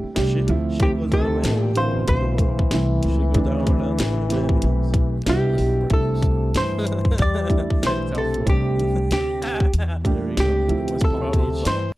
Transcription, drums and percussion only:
0.16 snare, closed hi-hat
0.48 closed hi-hat
0.80 kick, closed hi-hat
1.12 kick, closed hi-hat
1.44 snare, closed hi-hat
1.75 closed hi-hat
2.08 kick, closed hi-hat
2.38 kick, closed hi-hat
2.59 kick
2.71 snare, closed hi-hat
3.03 closed hi-hat
3.34 kick, closed hi-hat
3.67 kick, closed hi-hat
3.99 snare, closed hi-hat
4.30 snare, closed hi-hat
4.49 kick
4.62 closed hi-hat
4.94 kick, closed hi-hat
5.26 snare, closed hi-hat
5.58 open hi-hat
5.90 kick, closed hi-hat
6.22 kick, closed hi-hat
6.54 snare, closed hi-hat
6.87 closed hi-hat
7.05 kick
7.18 kick, closed hi-hat
7.50 kick, closed hi-hat
7.70 kick
7.83 snare, closed hi-hat
8.15 closed hi-hat
8.34 closed hi-hat
8.47 kick, closed hi-hat
8.79 closed hi-hat
9.11 snare, closed hi-hat
9.42 snare, closed hi-hat
9.60 kick
9.74 closed hi-hat
10.05 kick, closed hi-hat
10.37 snare, closed hi-hat
10.69 closed hi-hat
10.88 closed hi-hat
11.01 kick, closed hi-hat
11.33 kick, closed hi-hat
11.65 snare, closed hi-hat

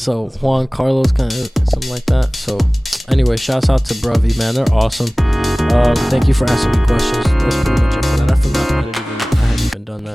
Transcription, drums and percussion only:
1.04 kick, closed hi-hat
1.19 closed hi-hat
1.30 open hi-hat
1.45 closed hi-hat
1.56 kick, closed hi-hat
1.71 closed hi-hat
1.82 open hi-hat
1.97 closed hi-hat
2.08 kick, closed hi-hat
2.23 closed hi-hat
2.34 open hi-hat
2.48 closed hi-hat
2.60 kick, closed hi-hat
2.74 closed hi-hat
2.86 open hi-hat
3.00 closed hi-hat
3.11 kick, closed hi-hat
3.26 closed hi-hat
3.37 open hi-hat
3.52 closed hi-hat
3.63 kick, closed hi-hat
3.78 closed hi-hat
3.89 open hi-hat
4.04 closed hi-hat
4.15 kick, closed hi-hat
4.30 open hi-hat
4.41 open hi-hat
4.55 closed hi-hat
4.67 kick, closed hi-hat
4.81 closed hi-hat
4.92 open hi-hat
5.07 closed hi-hat
5.18 kick, closed hi-hat
5.33 closed hi-hat
5.44 open hi-hat
5.59 closed hi-hat
5.70 kick, closed hi-hat
5.85 closed hi-hat
5.96 open hi-hat
6.10 closed hi-hat
6.22 kick, closed hi-hat
6.36 closed hi-hat
6.48 open hi-hat
6.62 closed hi-hat
6.73 kick, closed hi-hat
6.88 closed hi-hat
6.99 open hi-hat
7.14 closed hi-hat
7.25 kick, closed hi-hat
7.40 closed hi-hat
7.51 open hi-hat
7.66 closed hi-hat
7.77 kick, closed hi-hat
7.92 closed hi-hat
8.03 open hi-hat
8.17 closed hi-hat
8.29 kick, closed hi-hat
8.43 open hi-hat
8.55 open hi-hat
8.69 closed hi-hat
8.95 clap
9.21 clap
9.32 kick, closed hi-hat, crash, tambourine
9.58 open hi-hat, tambourine

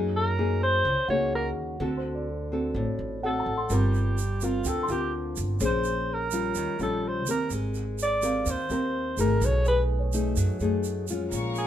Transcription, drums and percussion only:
3.70 shaker
3.94 shaker
4.18 shaker
4.41 shaker
4.64 shaker
4.88 shaker
5.36 shaker
5.60 shaker
5.84 shaker
6.31 shaker
6.55 shaker
6.79 shaker
7.26 shaker
7.50 shaker
7.74 shaker
7.98 shaker
8.22 shaker
8.46 shaker
8.70 shaker
9.18 shaker
9.42 shaker
9.65 shaker
10.13 shaker
10.36 shaker
10.60 shaker
10.84 shaker
11.08 shaker
11.32 shaker
11.55 shaker

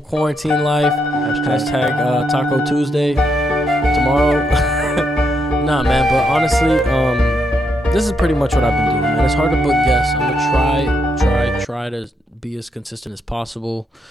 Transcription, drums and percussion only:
3.17 bombo low
3.83 bombo low
4.17 bombo low
4.50 bombo low
5.17 bombo low
5.51 bombo low
5.84 bombo low
6.51 bombo low
6.85 bombo low
7.19 bombo low
7.52 bombo low
7.69 bombo low
7.86 bombo low
8.19 bombo rim, bombo low
8.53 bombo low
9.19 bombo low
9.53 bombo low
9.87 bombo low
10.54 bombo low
10.88 bombo low
11.21 bombo low

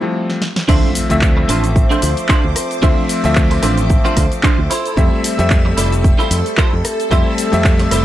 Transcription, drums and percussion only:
0.30 snare
0.42 snare
0.56 snare
0.69 kick, closed hi-hat, crash, shaker
0.95 open hi-hat, shaker
1.10 closed hi-hat, shaker
1.21 kick, clap, closed hi-hat, shaker
1.49 open hi-hat, shaker
1.64 closed hi-hat, shaker
1.76 kick, closed hi-hat, shaker
1.91 shaker
2.02 open hi-hat, shaker
2.17 closed hi-hat, shaker
2.29 kick, cross-stick, clap, closed hi-hat, shaker
2.56 cross-stick, open hi-hat, shaker
2.71 closed hi-hat, shaker
2.83 kick, closed hi-hat, shaker
3.09 open hi-hat, shaker
3.24 closed hi-hat, shaker
3.35 kick, clap, closed hi-hat, shaker
3.51 open hi-hat
3.63 cross-stick, open hi-hat, shaker
3.78 closed hi-hat, shaker
3.90 kick, closed hi-hat, shaker
4.05 shaker
4.17 kick, cross-stick, open hi-hat, shaker
4.32 closed hi-hat, shaker
4.43 kick, clap, closed hi-hat, shaker
4.71 open hi-hat, shaker
4.86 closed hi-hat, shaker
4.97 kick, closed hi-hat, shaker
5.24 open hi-hat, shaker
5.39 closed hi-hat, shaker
5.50 kick, clap, closed hi-hat, shaker
5.78 open hi-hat, shaker
5.93 closed hi-hat, shaker
6.04 kick, closed hi-hat, shaker
6.20 shaker
6.31 open hi-hat, shaker
6.46 closed hi-hat, shaker
6.57 kick, cross-stick, clap, closed hi-hat, shaker
6.85 cross-stick, open hi-hat, shaker
7.00 closed hi-hat, shaker
7.11 kick, closed hi-hat, shaker
7.38 open hi-hat, shaker
7.53 closed hi-hat, shaker
7.64 kick, clap, closed hi-hat, shaker
7.79 open hi-hat
7.91 cross-stick, open hi-hat, shaker

